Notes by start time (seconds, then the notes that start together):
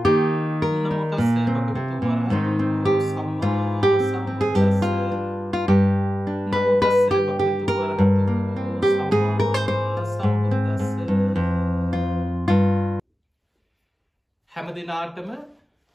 0.05 D#3 A#3 D#4 G4
0.62 A#4
0.91 D#4
1.18 A#2
1.47 C4
1.75 C3
2.02 A#2
2.30 G#2 D#3 C4 D#4
2.59 C4
2.85 G4
3.42 G#2 F4
3.83 G4
4.00 C4
4.27 C4
4.41 G#4
4.55 G2 G4
4.82 F4
5.12 D4
5.53 F4
5.68 G2 G4
6.27 D4
6.53 B4
6.82 B4
7.11 G4
7.39 G4
7.68 A#4
7.99 G2
8.27 A#3
8.56 C4
8.82 G4
9.11 G#2 G#4
9.39 A#4
9.54 C5
9.68 C5
9.97 F4
10.23 G#2
10.51 C4
10.79 G#2
11.08 G2
11.36 F2
11.93 F4
12.48 G2 F4